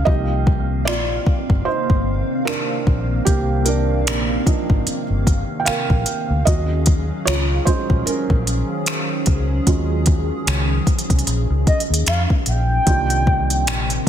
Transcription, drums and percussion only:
0.07 kick loud
0.47 kick loud
0.88 finger snap loud
1.26 kick medium
1.50 kick medium
1.90 kick medium
2.47 finger snap loud
2.87 kick medium
3.27 kick loud
3.27 closed hi-hat medium
3.66 closed hi-hat medium
4.07 finger snap loud
4.07 closed hi-hat medium
4.47 kick medium
4.47 closed hi-hat medium
4.70 kick medium
4.87 closed hi-hat medium
5.27 kick loud
5.27 closed hi-hat medium
5.66 finger snap loud
5.66 closed hi-hat medium
5.90 kick medium
6.06 closed hi-hat medium
6.47 kick loud
6.47 closed hi-hat medium
6.86 kick loud
6.86 closed hi-hat medium
7.27 finger snap loud
7.27 closed hi-hat medium
7.67 kick medium
7.67 closed hi-hat medium
7.90 kick medium
8.07 closed hi-hat medium
8.30 kick medium
8.47 closed hi-hat medium
8.86 finger snap loud
8.86 closed hi-hat medium
9.26 kick medium
9.26 closed hi-hat medium
9.67 kick loud
9.67 closed hi-hat medium
10.06 kick loud
10.06 closed hi-hat medium
10.47 finger snap loud
10.47 closed hi-hat medium
10.87 kick medium
10.87 closed hi-hat medium
10.99 closed hi-hat medium
11.10 kick medium
11.10 closed hi-hat medium
11.19 closed hi-hat medium
11.27 closed hi-hat medium
11.67 kick medium
11.67 closed hi-hat soft
11.80 closed hi-hat medium
11.94 closed hi-hat medium
12.07 finger snap loud
12.07 closed hi-hat medium
12.30 kick medium
12.46 closed hi-hat medium
12.87 kick loud
12.87 closed hi-hat medium
13.10 closed hi-hat soft
13.27 kick loud
13.50 closed hi-hat soft
13.67 finger snap loud
13.67 closed hi-hat medium
13.90 closed hi-hat soft

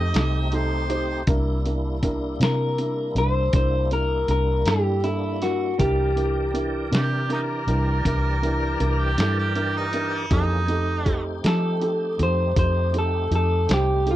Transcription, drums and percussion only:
0.14 snare medium
0.14 closed hi-hat medium
0.52 closed hi-hat medium
0.90 closed hi-hat soft
1.27 kick loud
1.27 closed hi-hat medium
1.66 closed hi-hat soft
2.03 kick medium
2.03 closed hi-hat medium
2.41 snare loud
2.41 closed hi-hat medium
2.78 closed hi-hat medium
3.16 closed hi-hat soft
3.53 kick loud
3.53 closed hi-hat medium
3.91 closed hi-hat medium
4.28 closed hi-hat soft
4.66 snare medium
4.66 closed hi-hat medium
5.04 closed hi-hat soft
5.42 snare soft
5.42 closed hi-hat soft
5.79 kick medium
5.79 closed hi-hat medium
6.17 closed hi-hat soft
6.55 closed hi-hat soft
6.93 snare medium
6.93 closed hi-hat medium
7.30 closed hi-hat medium
7.68 closed hi-hat medium
8.05 kick medium
8.05 closed hi-hat medium
8.43 closed hi-hat medium
8.80 closed hi-hat medium
9.18 snare medium
9.18 closed hi-hat medium
9.56 closed hi-hat medium
9.93 closed hi-hat soft
10.31 kick medium
10.31 closed hi-hat medium
10.68 closed hi-hat medium
11.06 kick medium
11.06 closed hi-hat soft
11.44 snare loud
11.44 closed hi-hat medium
11.82 closed hi-hat soft
12.19 closed hi-hat soft
12.56 kick loud
12.56 closed hi-hat medium
12.94 closed hi-hat medium
13.32 closed hi-hat medium
13.69 snare loud
13.69 closed hi-hat medium
14.07 closed hi-hat medium

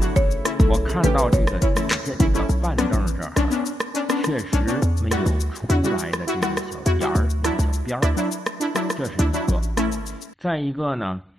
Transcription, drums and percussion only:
0.02 high bongo medium
0.02 shaker medium
0.16 kick loud
0.16 high bongo medium
0.16 shaker medium
0.31 shaker soft
0.45 cross-stick loud
0.45 closed hi-hat medium
0.45 shaker medium
0.60 kick loud
0.60 shaker medium
0.74 shaker medium
0.89 high bongo medium
0.89 shaker soft
1.04 closed hi-hat medium
1.04 low bongo medium
1.04 shaker medium
1.18 shaker medium
1.33 kick medium
1.33 high bongo medium
1.33 shaker medium
1.47 cross-stick loud
1.47 shaker medium
1.62 kick medium
1.62 closed hi-hat medium
1.62 shaker soft
1.76 cross-stick loud
1.76 shaker medium
1.91 cross-stick medium
1.91 clap loud
1.91 shaker medium
2.06 shaker medium
2.20 kick loud
2.20 closed hi-hat medium
2.20 low bongo medium
2.20 shaker medium
2.35 high bongo medium
2.35 shaker medium
2.49 shaker medium
2.64 shaker soft
2.78 cross-stick medium
2.78 closed hi-hat medium
2.78 shaker medium
2.93 shaker medium
3.07 shaker medium
3.22 shaker soft
3.36 cross-stick medium
3.36 closed hi-hat medium
3.36 shaker soft
3.51 shaker medium
3.66 shaker medium
3.80 cross-stick loud
3.80 shaker medium
3.95 closed hi-hat medium
3.95 shaker soft
4.10 cross-stick loud
4.10 shaker medium
4.24 cross-stick medium
4.24 shaker medium
4.39 shaker medium
4.53 closed hi-hat medium
4.53 shaker medium
4.68 shaker medium
4.82 shaker medium
4.97 shaker soft
5.11 cross-stick medium
5.11 closed hi-hat medium
5.11 shaker medium
5.26 shaker medium
5.40 shaker medium
5.55 shaker soft
5.70 closed hi-hat medium
5.70 shaker soft
5.84 shaker medium
5.99 shaker medium
6.13 cross-stick loud
6.13 shaker medium
6.28 closed hi-hat medium
6.28 shaker soft
6.43 cross-stick loud
6.43 shaker medium
6.57 cross-stick medium
6.57 shaker medium
6.72 shaker medium
6.86 closed hi-hat medium
6.86 shaker soft
7.01 shaker medium
7.15 shaker medium
7.30 shaker soft
7.44 cross-stick medium
7.44 closed hi-hat medium
7.44 shaker medium
7.59 shaker medium
7.73 shaker medium
7.88 shaker soft
8.02 cross-stick medium
8.02 closed hi-hat medium
8.02 shaker soft
8.17 shaker medium
8.32 shaker medium
8.46 cross-stick loud
8.46 shaker medium
8.61 closed hi-hat medium
8.61 shaker soft
8.76 cross-stick loud
8.76 shaker medium
8.90 cross-stick medium
8.90 shaker medium
9.05 shaker medium
9.19 closed hi-hat medium
9.19 shaker medium
9.34 shaker medium
9.48 shaker medium
9.63 shaker soft
9.77 cross-stick medium
9.77 closed hi-hat medium
9.77 shaker medium
9.92 shaker medium
10.06 shaker medium
10.21 shaker soft

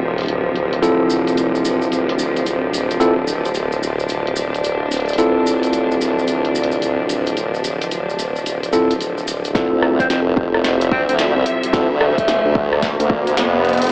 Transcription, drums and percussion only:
0.18 closed hi-hat soft
0.21 closed hi-hat soft
0.23 closed hi-hat soft
0.26 closed hi-hat soft
0.28 closed hi-hat medium
0.56 closed hi-hat soft
0.73 closed hi-hat medium
0.83 closed hi-hat medium
0.83 maracas soft
1.10 maracas medium
1.27 closed hi-hat soft
1.27 maracas soft
1.37 closed hi-hat medium
1.37 maracas soft
1.55 maracas soft
1.65 maracas medium
1.82 maracas soft
1.92 closed hi-hat medium
1.92 maracas soft
2.09 closed hi-hat soft
2.19 maracas medium
2.36 closed hi-hat soft
2.36 maracas soft
2.46 closed hi-hat medium
2.46 maracas soft
2.74 closed hi-hat soft
2.74 maracas medium
2.90 closed hi-hat medium
2.90 maracas soft
3.00 closed hi-hat medium
3.00 maracas soft
3.27 maracas medium
3.45 closed hi-hat soft
3.45 maracas soft
3.54 closed hi-hat medium
3.54 maracas soft
3.72 maracas soft
3.83 maracas medium
4.00 maracas soft
4.09 closed hi-hat medium
4.09 maracas soft
4.27 closed hi-hat soft
4.36 maracas medium
4.54 closed hi-hat soft
4.54 maracas soft
4.64 closed hi-hat medium
4.64 maracas soft
4.91 closed hi-hat soft
4.91 maracas medium
4.94 closed hi-hat soft
4.97 closed hi-hat soft
5.00 closed hi-hat soft
5.06 closed hi-hat soft
5.06 maracas soft
5.13 closed hi-hat medium
5.18 closed hi-hat medium
5.18 maracas medium
5.47 maracas medium
5.63 closed hi-hat soft
5.63 maracas soft
5.73 closed hi-hat medium
5.73 maracas soft
5.91 maracas soft
6.01 maracas medium
6.19 maracas soft
6.28 closed hi-hat medium
6.28 maracas soft
6.45 closed hi-hat soft
6.55 maracas medium
6.64 closed hi-hat soft
6.72 maracas soft
6.82 closed hi-hat medium
6.82 maracas soft
7.09 closed hi-hat soft
7.09 maracas medium
7.26 closed hi-hat medium
7.26 maracas soft
7.37 closed hi-hat medium
7.37 maracas soft
7.54 maracas soft
7.64 closed hi-hat soft
7.64 maracas medium
7.82 closed hi-hat soft
7.82 maracas soft
7.91 closed hi-hat medium
7.91 maracas soft
8.10 maracas soft
8.19 closed hi-hat soft
8.19 maracas medium
8.36 maracas soft
8.46 closed hi-hat medium
8.46 maracas medium
8.63 closed hi-hat soft
8.63 maracas soft
8.73 closed hi-hat soft
8.73 maracas medium
8.91 closed hi-hat soft
8.91 maracas soft
9.01 closed hi-hat medium
9.01 maracas soft
9.18 maracas soft
9.28 closed hi-hat medium
9.28 maracas medium
9.44 closed hi-hat medium
9.44 maracas soft
9.55 kick loud
9.55 snare soft
9.55 closed hi-hat medium
9.82 cross-stick medium
10.00 kick medium
10.00 closed hi-hat medium
10.10 snare soft
10.10 closed hi-hat medium
10.37 kick loud
10.54 cross-stick soft
10.64 snare soft
10.64 closed hi-hat medium
10.81 closed hi-hat medium
10.92 kick loud
11.09 closed hi-hat medium
11.19 snare medium
11.19 closed hi-hat medium
11.46 closed hi-hat medium
11.63 closed hi-hat medium
11.73 kick loud
11.73 snare medium
11.73 closed hi-hat medium
12.01 cross-stick medium
12.18 kick medium
12.18 closed hi-hat medium
12.28 snare medium
12.28 closed hi-hat medium
12.55 kick loud
12.73 cross-stick soft
12.82 kick medium
12.82 snare medium
12.82 closed hi-hat medium
13.00 closed hi-hat medium
13.10 kick loud
13.27 closed hi-hat medium
13.37 snare medium
13.37 closed hi-hat medium
13.65 closed hi-hat soft
13.69 closed hi-hat soft
13.73 closed hi-hat soft
13.77 closed hi-hat soft
13.82 closed hi-hat medium
13.84 closed hi-hat soft
13.87 closed hi-hat soft

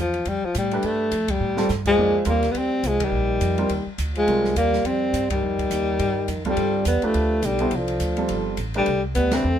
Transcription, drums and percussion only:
0.14 ride soft
0.25 ride medium
0.55 hi-hat pedal medium
0.55 ride medium
0.71 ride soft
0.83 ride medium
1.11 hi-hat pedal soft
1.11 ride medium
1.28 kick medium
1.28 ride medium
1.57 snare medium
1.69 snare soft
1.69 hi-hat pedal soft
1.85 kick medium
1.85 crash medium
2.25 hi-hat pedal medium
2.25 ride medium
2.43 snare soft
2.43 ride soft
2.55 ride medium
2.84 hi-hat pedal medium
2.84 ride medium
3.00 kick medium
3.00 ride medium
3.41 hi-hat pedal soft
3.41 ride medium
3.58 ride soft
3.69 ride medium
3.98 hi-hat pedal medium
3.98 ride medium
4.15 ride soft
4.28 ride medium
4.44 snare soft
4.56 hi-hat pedal medium
4.56 ride medium
4.73 snare soft
4.85 ride medium
5.14 hi-hat pedal medium
5.14 ride medium
5.30 kick medium
5.30 ride medium
5.59 kick medium
5.59 ride soft
5.71 hi-hat pedal medium
5.71 ride medium
5.99 ride medium
6.28 hi-hat pedal medium
6.28 ride medium
6.45 kick soft
6.45 ride soft
6.57 ride medium
6.85 hi-hat pedal medium
6.85 ride medium
7.02 ride soft
7.14 ride medium
7.42 hi-hat pedal medium
7.42 ride medium
7.59 ride soft
7.71 ride medium
7.88 ride soft
8.00 hi-hat pedal medium
8.00 ride medium
8.17 ride soft
8.29 ride medium
8.57 hi-hat pedal soft
8.57 ride medium
8.74 ride soft
8.86 ride medium
9.15 hi-hat pedal medium
9.15 ride medium
9.31 snare medium
9.31 ride medium

